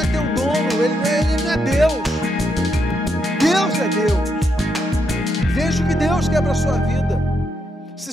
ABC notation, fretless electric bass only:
X:1
M:4/4
L:1/16
Q:1/4=89
K:Fm
V:1 name="Fretless electric bass" clef=bass
B,,, z F,, z6 B,, B,,, z E,, z B,,, F,, | B,,, z F,, z8 A,,, z2 B,,, z | F,,,12 z4 |]